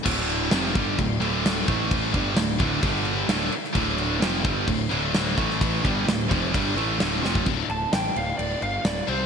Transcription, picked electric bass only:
\new Staff \with { instrumentName = "Picked electric bass" } { \clef bass \time 4/4 \key d \minor \tempo 4 = 130 d,,4 f,,8 g,,8 d,,8 d,,4 a,,8~ | a,,8 g,,8 d,,8 d,,8 g,,4 d,,8 r8 | d,,4 f,,8 g,,8 d,,8 d,,4 a,,8~ | a,,8 g,,8 d,,8 f,,8 g,,8 a,,8 d,,8 f,,8 |
d,,8 d,,8 a,,8 d,,8 d,,8 g,,8 d,,8 c,8 | }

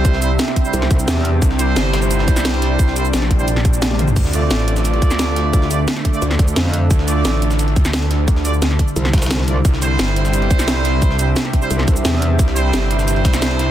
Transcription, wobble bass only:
\new Staff \with { instrumentName = "Wobble bass" } { \clef bass \time 4/4 \key c \mixolydian \tempo 4 = 175 r2 c,8 c,8 e,4 | r1 | r1 | r1 |
r2 d,8 d,8 f,4 | r1 | r2 c,2 | r1 |
r2 c,8 c,8 e,4 | r1 | }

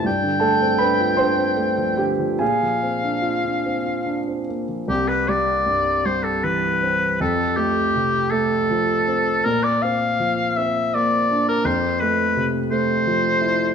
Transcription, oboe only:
\new Staff \with { instrumentName = "Oboe" } { \time 6/8 \key c \major \tempo 4. = 53 g''2~ g''8 r8 | f''2~ f''16 r8. | g'16 b'16 d''4 c''16 a'16 b'4 | a'8 g'4 a'4. |
bes'16 d''16 f''4 e''8 d''8. bes'16 | c''8 b'8. r16 c''4. | }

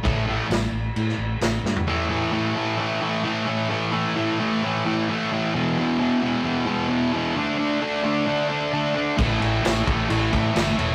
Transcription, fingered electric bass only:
\new Staff \with { instrumentName = "Fingered electric bass" } { \clef bass \time 4/4 \key e \phrygian \tempo 4 = 131 a,,4 a,,8 a,,8 a,8 a,,8 a,,8 g,8 | r1 | r1 | r1 |
r1 | a,,8 a,,8 a,,8 a,,8 a,,8 a,8 g,,8 e,,8 | }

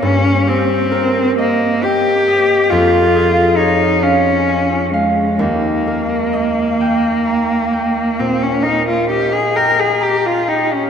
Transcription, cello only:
\new Staff \with { instrumentName = "Cello" } { \time 12/8 \key ees \mixolydian \tempo 4. = 44 des'8 c'4 bes8 g'4 f'4 ees'8 des'4 aes8 | bes2. c'16 des'16 ees'16 f'16 g'16 aes'16 bes'16 aes'16 g'16 f'16 ees'16 des'16 | }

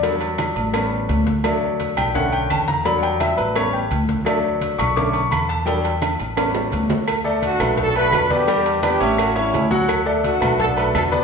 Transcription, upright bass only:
\new Staff \with { instrumentName = "Upright bass" } { \clef bass \time 4/4 \key d \major \tempo 4 = 170 e,4. a,,4. d,4~ | d,4. b,,4. e,4~ | e,4. a,,4. d,4~ | d,4. b,,4. e,4~ |
e,4. a,,4. d,4~ | d,4. b,,4. e,4~ | e,4. a,,4. d,4~ | d,4. b,,4. e,4 | }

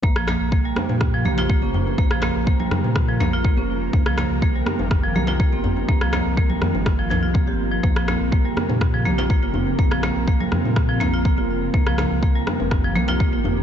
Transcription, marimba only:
\new Staff \with { instrumentName = "Marimba" } { \time 4/4 \key bes \dorian \tempo 4 = 123 bes16 f16 bes16 r16 bes16 g16 r8. f16 bes16 f'16 bes16 des'16 r8 | bes16 f16 bes16 r16 bes16 g16 r8. f16 bes16 f'16 bes16 des'16 r8 | bes16 f16 bes16 r16 bes16 g16 r8. f16 bes16 f'16 bes16 c'16 r8 | bes16 f16 bes16 r16 bes16 g16 r8. f16 f16 f'16 bes16 g'16 r16 f16 |
bes16 f16 bes16 r16 bes16 g16 r8. f16 bes16 f'16 bes16 f'16 r8 | bes16 f16 bes16 r16 bes16 g16 r8. f16 bes16 f'16 bes16 f'16 r8 | bes16 f16 bes16 r16 bes16 g16 r8. f16 bes16 f'16 bes16 f'16 r8 | }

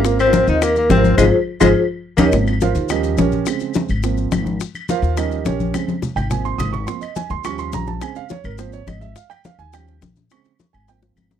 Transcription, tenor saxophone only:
\new Staff \with { instrumentName = "Tenor saxophone" } { \time 4/4 \key aes \major \tempo 4 = 210 bes8 c'4 ees'8 bes8 bes8 c'4 | aes8 r4 aes8 r4. bes8 | r1 | r1 |
r1 | r1 | r1 | r1 |
r1 | r1 | }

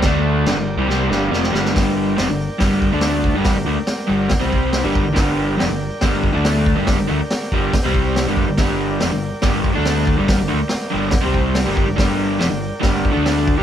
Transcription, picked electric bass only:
\new Staff \with { instrumentName = "Picked electric bass" } { \clef bass \time 4/4 \key g \minor \tempo 4 = 141 d,4 g,,16 g,,8 c,16 c,8 g,,8 f,,8 g,,8 | g,,4 f,,16 g,,8 r16 g,,8. d,4 g,,16~ | g,,16 g,,16 d,16 r8. g,,8 r16 c,4 g,,8 g,,16 | g,,4 f,,16 g,,8 r16 g,,8. d,4 g,,16~ |
g,,16 g,,16 d,16 r8. g,,8 r16 c,4 g,,8 g,,16 | g,,4 f,,16 g,,8 r16 g,,8. d,4 g,,16~ | g,,16 g,,16 d,16 r8. g,,8 r16 c,4 g,,8 g,,16 | g,,4 f,,16 g,,8 r16 g,,8. d,4 g,,16 | }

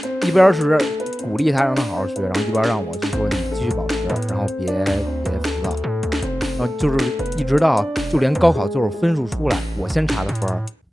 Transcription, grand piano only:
\new Staff \with { instrumentName = "Grand piano" } { \time 4/4 \key a \minor \tempo 4 = 155 <c' c''>4 <a a'>4 <a a'>8 <b b'>8 <c' c''>4 | <d' d''>4 <c' c''>8 <b b'>8 <gis gis'>4 <gis gis'>4 | <c' c''>4 <a a'>4 <a a'>8 <b b'>8 <c' c''>4 | <d' d''>4 <c' c''>8 <b b'>8 <a a'>4 <a a'>4 |
<c' c''>4 <a a'>4 <a a'>8 <b b'>8 <c' c''>4 | <d' d''>4 <c' c''>8 <b b'>8 <gis gis'>4 <gis gis'>4 | r1 | }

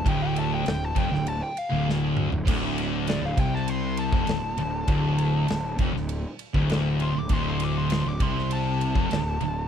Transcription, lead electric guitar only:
\new Staff \with { instrumentName = "Lead electric guitar" } { \time 4/4 \key d \minor \tempo 4 = 99 g''16 g''16 a''16 g''16 g''16 a''16 g''16 g''16 a''16 g''16 f''8 r4 | r4 d''16 f''16 g''16 a''16 c'''8 a''4.~ | a''4. r2 c'''16 d'''16 | c'''16 c'''16 d'''16 c'''16 c'''16 d'''16 c'''8 a''2 | }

